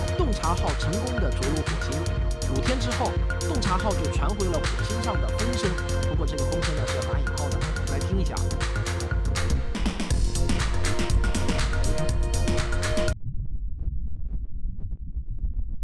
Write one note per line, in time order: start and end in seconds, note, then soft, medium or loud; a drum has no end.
0.00 9.61 F4 medium
0.00 9.61 A#4 medium
0.00 3.08 D#5 medium
0.08 0.14 F2 loud
0.08 closed hi-hat medium
0.19 0.39 F1 loud
0.19 0.30 F2 medium
0.19 kick loud
0.33 closed hi-hat soft
0.43 0.55 F1 medium
0.43 0.55 F2 medium
0.43 open hi-hat loud
0.57 0.66 D#1 loud
0.57 0.61 D#2 loud
0.57 closed hi-hat medium
0.68 kick loud
0.68 clap loud
0.82 0.88 G#2 loud
0.82 closed hi-hat soft
0.82 high woodblock medium
0.93 1.05 F2 medium
0.93 open hi-hat medium
1.07 1.13 D#2 medium
1.07 closed hi-hat medium
1.18 1.26 F2 medium
1.18 kick loud
1.18 high woodblock medium
1.32 1.41 F2 medium
1.32 closed hi-hat soft
1.43 1.54 F1 loud
1.43 1.54 F2 medium
1.43 clap medium
1.43 open hi-hat loud
1.57 1.60 D#2 loud
1.57 closed hi-hat medium
1.67 1.75 D#3 medium
1.67 kick loud
1.67 clap loud
1.81 1.90 F2 medium
1.81 closed hi-hat soft
1.81 high woodblock medium
1.92 2.04 F2 medium
1.92 open hi-hat medium
2.06 2.15 G#1 medium
2.06 2.12 F2 loud
2.06 closed hi-hat medium
2.17 2.38 F1 loud
2.17 2.29 F2 medium
2.17 kick loud
2.31 closed hi-hat soft
2.42 2.53 F1 medium
2.42 2.53 F2 medium
2.42 open hi-hat loud
2.56 2.65 D#1 loud
2.56 2.59 D#2 loud
2.56 closed hi-hat medium
2.67 kick loud
2.67 clap loud
2.81 2.87 G#2 loud
2.81 closed hi-hat soft
2.91 3.03 F2 medium
2.91 clap medium
2.91 open hi-hat medium
3.05 3.11 D#2 medium
3.05 9.63 C5 medium
3.05 closed hi-hat medium
3.16 3.24 F2 medium
3.16 kick loud
3.30 3.39 F2 medium
3.30 closed hi-hat soft
3.30 high woodblock medium
3.41 3.53 F2 medium
3.41 open hi-hat loud
3.55 3.87 F1 medium
3.55 3.59 D#2 loud
3.55 closed hi-hat medium
3.66 3.73 D#3 medium
3.66 kick loud
3.66 clap loud
3.80 3.89 F2 medium
3.80 closed hi-hat soft
3.80 high woodblock medium
3.91 4.02 D#1 loud
3.91 4.02 F2 medium
3.91 open hi-hat medium
4.05 4.11 F2 loud
4.05 closed hi-hat medium
4.15 4.36 F1 loud
4.15 4.27 F2 medium
4.15 kick loud
4.29 closed hi-hat medium
4.40 4.52 F1 medium
4.40 4.52 F2 medium
4.40 open hi-hat medium
4.54 4.63 D#1 loud
4.54 4.58 D#2 loud
4.54 closed hi-hat medium
4.65 kick loud
4.65 clap loud
4.79 4.85 G#2 loud
4.79 closed hi-hat soft
4.79 high woodblock medium
4.90 5.01 F2 medium
4.90 open hi-hat medium
5.04 5.10 D#2 medium
5.04 closed hi-hat medium
5.15 5.22 F2 medium
5.15 kick loud
5.15 high woodblock medium
5.29 5.38 F2 medium
5.29 closed hi-hat soft
5.39 5.51 F1 loud
5.39 5.51 F2 medium
5.39 clap medium
5.39 open hi-hat loud
5.53 5.57 D#2 loud
5.53 closed hi-hat medium
5.64 5.72 D#3 medium
5.64 kick loud
5.64 clap loud
5.78 5.87 F2 medium
5.78 closed hi-hat medium
5.78 high woodblock medium
5.89 6.10 F1 medium
5.89 6.00 F2 medium
5.89 open hi-hat medium
6.03 6.09 F2 loud
6.03 closed hi-hat medium
6.14 6.35 F1 loud
6.14 6.25 F2 medium
6.14 kick loud
6.28 closed hi-hat medium
6.38 6.50 F1 medium
6.38 6.50 F2 medium
6.38 open hi-hat medium
6.52 6.61 D#1 loud
6.52 6.56 D#2 loud
6.52 closed hi-hat medium
6.63 kick loud
6.63 clap loud
6.77 6.83 G#2 loud
6.77 closed hi-hat soft
6.88 7.00 F2 medium
6.88 clap medium
6.88 open hi-hat medium
7.02 7.08 D#2 medium
7.02 closed hi-hat medium
7.13 7.21 F2 medium
7.13 kick loud
7.27 7.36 F2 medium
7.27 closed hi-hat soft
7.27 high woodblock medium
7.38 7.49 F2 medium
7.38 open hi-hat loud
7.52 7.84 F1 loud
7.52 7.55 D#2 loud
7.52 closed hi-hat medium
7.62 7.70 D#3 medium
7.62 kick medium
7.62 clap loud
7.76 7.85 F2 medium
7.76 closed hi-hat medium
7.76 high woodblock medium
7.87 7.99 D#1 loud
7.87 7.99 F2 medium
7.87 open hi-hat medium
8.01 8.07 F2 loud
8.01 closed hi-hat medium
8.12 8.33 F1 loud
8.12 8.24 F2 medium
8.12 kick loud
8.26 closed hi-hat medium
8.37 8.48 F1 medium
8.37 8.48 F2 medium
8.37 open hi-hat loud
8.51 8.60 D#1 loud
8.51 8.54 D#2 loud
8.51 closed hi-hat medium
8.62 kick loud
8.62 clap loud
8.76 8.82 G#2 loud
8.76 closed hi-hat soft
8.76 high woodblock medium
8.86 8.98 F2 medium
8.86 clap medium
8.86 open hi-hat medium
9.00 9.06 D#2 medium
9.00 closed hi-hat medium
9.11 9.19 F2 medium
9.11 kick loud
9.11 high woodblock medium
9.25 9.34 A#1 medium
9.25 9.34 F2 medium
9.25 closed hi-hat soft
9.36 9.48 F2 medium
9.36 clap medium
9.36 open hi-hat loud
9.50 9.59 C2 medium
9.50 9.54 D#2 loud
9.50 closed hi-hat medium
9.75 snare medium
9.86 snare medium
10.00 snare medium
10.10 10.31 F1 loud
10.10 10.18 F2 medium
10.10 13.13 F4 medium
10.10 kick loud
10.10 cross-stick medium
10.10 closed hi-hat medium
10.10 crash loud
10.10 shaker soft
10.24 13.13 A#4 medium
10.24 closed hi-hat soft
10.35 10.47 F1 medium
10.35 10.47 F2 medium
10.35 open hi-hat loud
10.35 shaker medium
10.49 10.58 D#1 loud
10.49 10.58 F2 medium
10.49 snare medium
10.49 closed hi-hat medium
10.49 shaker soft
10.54 13.13 D#5 medium
10.60 10.68 F1 medium
10.60 kick loud
10.60 clap loud
10.60 closed hi-hat medium
10.60 shaker soft
10.74 10.86 F2 medium
10.74 cross-stick soft
10.74 closed hi-hat soft
10.85 10.93 G#2 medium
10.85 clap medium
10.85 open hi-hat loud
10.85 shaker medium
10.99 snare medium
10.99 closed hi-hat medium
10.99 shaker soft
11.10 11.17 F2 loud
11.10 kick loud
11.10 closed hi-hat medium
11.10 shaker soft
11.24 11.30 F2 medium
11.24 snare medium
11.24 closed hi-hat soft
11.24 high woodblock medium
11.24 shaker soft
11.35 11.46 F2 medium
11.35 snare medium
11.35 open hi-hat loud
11.35 shaker medium
11.48 11.81 F1 medium
11.48 11.57 F2 medium
11.48 cross-stick medium
11.48 snare medium
11.48 closed hi-hat medium
11.48 shaker soft
11.59 11.67 F1 medium
11.59 kick loud
11.59 clap loud
11.59 closed hi-hat medium
11.59 shaker soft
11.73 11.86 F2 medium
11.73 closed hi-hat soft
11.73 high woodblock medium
11.84 11.95 D#1 loud
11.84 11.92 G#2 medium
11.84 open hi-hat medium
11.84 shaker medium
11.98 12.04 D#3 medium
11.98 closed hi-hat medium
11.98 shaker soft
12.09 12.30 F1 loud
12.09 12.17 F2 loud
12.09 kick loud
12.09 cross-stick medium
12.09 closed hi-hat medium
12.09 shaker soft
12.23 closed hi-hat soft
12.23 shaker soft
12.34 12.45 F1 medium
12.34 12.45 F2 medium
12.34 open hi-hat loud
12.34 shaker medium
12.48 12.56 D#1 loud
12.48 12.57 F2 medium
12.48 snare medium
12.48 closed hi-hat medium
12.48 shaker soft
12.58 12.66 F1 medium
12.58 kick loud
12.58 clap loud
12.58 closed hi-hat medium
12.58 shaker soft
12.72 12.85 F2 medium
12.72 cross-stick soft
12.72 closed hi-hat soft
12.72 high woodblock medium
12.72 shaker soft
12.83 12.91 G#2 medium
12.83 clap medium
12.83 open hi-hat loud
12.83 shaker medium
12.97 snare medium
12.97 closed hi-hat medium
12.97 shaker soft
13.08 13.13 F2 loud
13.08 kick loud
13.08 closed hi-hat medium
13.08 high woodblock medium
13.08 shaker soft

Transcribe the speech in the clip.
洞察号成功的着陆火星，五天之后，洞察号就传回了火星上的风声。不过，这个风声呢是要打引号的。我们来听一下。